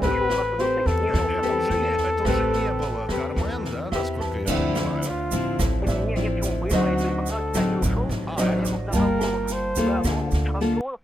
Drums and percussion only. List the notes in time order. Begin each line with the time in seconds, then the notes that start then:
0.02 kick, snare
0.30 cross-stick, snare
0.58 snare
0.86 kick, snare
1.14 kick, cross-stick, snare
1.42 snare
1.70 snare
1.97 kick, snare
2.25 kick, cross-stick, snare
2.53 snare
2.81 snare
3.09 kick, cross-stick, snare
3.36 kick, snare
3.64 snare
3.92 cross-stick, snare
4.20 kick, snare
4.47 kick, snare, crash, shaker
4.75 cross-stick, snare, shaker
5.03 snare, shaker
5.31 kick, snare, shaker
5.59 kick, cross-stick, snare, shaker
5.87 snare, shaker
6.16 snare
6.43 kick, snare, shaker
6.70 kick, cross-stick, snare, shaker
6.98 snare, shaker
7.26 snare, shaker
7.54 kick, cross-stick, snare, shaker
7.82 kick, snare, shaker
8.10 snare, shaker
8.38 cross-stick, snare, shaker
8.65 kick, snare, shaker
8.93 kick, snare, shaker
9.21 cross-stick, snare, shaker
9.48 snare, shaker
9.76 kick, snare, shaker
10.04 kick, cross-stick, snare, shaker
10.31 snare, shaker
10.61 snare